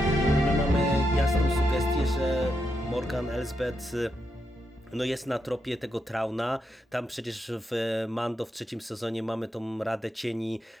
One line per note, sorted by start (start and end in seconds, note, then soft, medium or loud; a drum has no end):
0.00 0.71 D1 medium
0.00 0.66 A3 medium
0.00 0.66 F4 medium
0.00 0.68 F4 medium
0.00 0.69 G4 loud
0.00 0.66 F5 medium
0.00 0.27 G5 medium
0.05 0.13 D2 medium
0.05 0.19 D2 medium
0.05 0.19 F3 medium
0.05 0.13 A3 medium
0.05 taiko low soft
0.26 0.34 D2 medium
0.26 0.40 D2 medium
0.26 0.40 D3 medium
0.26 0.47 A3 medium
0.26 0.70 F5 medium
0.48 0.56 D2 medium
0.48 0.62 D2 medium
0.48 0.62 F3 medium
0.48 0.57 A3 medium
0.69 0.77 C2 medium
0.69 4.15 C2 medium
0.69 0.83 C2 medium
0.69 0.83 F3 medium
0.69 0.90 A3 medium
0.69 4.10 A3 medium
0.69 2.41 F4 medium
0.69 4.08 F4 medium
0.69 4.09 F4 medium
0.69 4.09 F5 medium
0.69 1.12 A5 medium
0.69 taiko medium
0.90 0.98 C2 medium
0.90 1.05 C2 medium
0.90 1.00 A3 soft
0.90 1.05 A3 medium
1.12 1.20 C2 medium
1.12 1.26 C2 medium
1.12 1.21 A3 medium
1.12 1.26 F4 medium
1.12 1.56 F5 medium
1.33 1.41 C2 medium
1.33 1.48 C2 medium
1.33 1.47 F3 medium
1.33 1.54 A3 medium
1.33 taiko medium
1.55 1.63 C2 medium
1.55 1.70 C2 medium
1.55 1.64 A3 soft
1.55 1.69 F4 medium
1.55 2.42 A5 medium
1.76 1.84 C2 medium
1.76 1.91 C2 medium
1.76 1.84 A3 medium
1.76 1.91 F4 medium
1.97 2.05 C2 medium
1.97 2.12 C2 medium
1.97 2.12 F3 medium
1.97 2.18 A3 medium
2.19 2.27 C2 soft
2.19 2.34 C2 medium
2.19 2.28 A3 soft
2.19 2.33 F4 medium
2.40 2.48 C2 medium
2.40 2.55 C2 medium
2.40 2.55 F3 medium
2.40 2.61 A3 medium
2.40 4.12 D#4 medium
2.40 4.95 C5 soft
2.40 2.84 G5 medium
2.40 4.95 C6 soft
2.64 2.77 C2 medium
2.83 2.91 C2 soft
2.83 2.98 C3 medium
2.83 2.92 A3 soft
2.83 2.97 C4 medium
2.83 4.12 F5 medium
3.05 3.13 C2 medium
3.05 3.19 C2 medium
3.05 3.18 F3 medium
3.05 3.25 A3 medium
3.05 taiko medium
3.26 3.34 C2 soft
3.26 3.41 C2 medium
3.26 3.35 A3 soft
3.26 3.40 A3 soft
3.26 5.80 F6 soft
3.48 3.56 C2 soft
3.48 3.62 C2 medium
3.48 3.56 A3 soft
3.48 3.61 A3 medium
3.69 3.77 C2 medium
3.69 3.84 C2 medium
3.69 3.83 F3 medium
3.69 3.90 A3 medium
3.91 3.99 C2 soft
3.91 4.05 C2 medium
3.91 4.00 A3 soft
3.91 4.05 A3 soft
4.12 4.20 A#1 medium
4.12 7.56 A#1 medium
4.12 4.26 A#2 medium
4.12 7.23 A#3 soft
4.12 4.33 A#3 medium
4.12 4.26 A#3 medium
4.12 7.08 D4 medium
4.12 7.19 F4 medium
4.12 7.32 F4 soft
4.12 7.08 D5 medium
4.12 7.32 F5 medium
4.12 taiko medium
4.34 4.42 A#1 soft
4.34 4.47 A#2 medium
4.34 4.43 A#3 soft
4.34 4.47 D4 medium
4.56 4.64 A#1 soft
4.56 4.68 A#2 medium
4.56 4.64 A#3 soft
4.56 4.68 A#4 medium
4.77 4.85 A#1 medium
4.77 4.90 A#2 medium
4.77 4.90 A#3 medium
4.77 4.97 A#3 medium
4.77 taiko medium
4.98 5.07 A#1 soft
4.98 5.12 A#2 soft
4.98 5.06 A#3 soft
4.98 5.12 A#4 medium
5.20 5.28 A#1 soft
5.20 5.33 A#2 medium
5.20 5.28 A#3 soft
5.20 5.33 A#4 soft
5.41 5.49 A#1 medium
5.41 5.55 A#2 medium
5.41 5.61 A#3 medium
5.41 5.54 A#3 medium
5.62 5.71 A#1 soft
5.62 5.76 A#2 medium
5.62 5.70 A#3 soft
5.62 5.76 A#4 medium
5.84 5.93 A#1 medium
5.84 5.97 A#2 medium
5.84 6.04 A#3 soft
5.84 5.97 A#3 medium
6.06 6.19 A#2 soft
6.27 6.36 A#1 soft
6.27 6.35 A#3 soft
6.27 6.40 A#3 soft
6.27 6.40 F4 soft
6.27 7.52 D5 soft
6.27 7.52 D6 soft
6.48 6.57 A#1 medium
6.48 6.61 A#2 medium
6.48 6.68 A#3 medium
6.48 6.61 A#3 medium
6.48 taiko medium
6.69 6.78 A#1 soft
6.69 6.84 A#2 soft
6.69 6.77 A#3 soft
6.69 6.83 D4 soft
6.69 taiko high medium
6.91 6.99 A#1 soft
6.91 7.04 A#2 medium
6.91 6.99 A#3 soft
6.91 7.04 D4 medium
6.91 taiko mid medium
7.12 7.21 A#1 soft
7.12 7.26 A#2 medium
7.12 7.32 A#3 soft
7.12 7.26 A#3 medium
7.12 taiko mid medium
7.34 7.43 A#1 soft
7.34 7.48 A#2 medium
7.34 7.43 A#3 soft
7.34 7.47 D4 medium
7.34 taiko low medium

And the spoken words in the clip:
mm, my mamy jasną sugestię, że Morgan Elsbeth no jest na tropie tego Trauna. Tam przecież w Mando w trzecim sezonie mamy tą Radę Cieni